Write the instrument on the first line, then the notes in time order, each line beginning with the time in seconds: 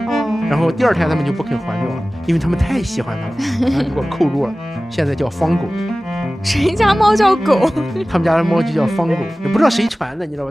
cello
0.10 D4
0.25 A3
0.42 E3
0.59 C3
0.76 A2
0.92 F2
1.10 F3
1.28 G3
1.46 A#3
1.63 F3
1.80 C3
1.99 G2
2.14 E2
2.33 C2
2.53 F3
2.70 G3
2.88 A3
3.04 E3
3.26 A#2
3.44 G2
3.64 E2
3.83 C2
4.02 E3
4.21 F3
4.39 A3
4.57 E3
4.76 A#2
4.94 G2
5.13 E2
5.31 F2
5.51 F3
5.70 G3
5.89 A#3
6.04 F3
6.23 C3
6.39 G2
6.56 E2
6.73 C2
6.90 E3
7.06 A3
7.23 C4
7.40 G3
7.57 E3
7.74 C3
7.90 A2
8.06 F2
8.24 F3
8.40 G3
8.57 A#3
8.74 A3
8.88 G3
9.06 F3
9.21 E3
9.39 G3
9.55 A3
9.71 A#3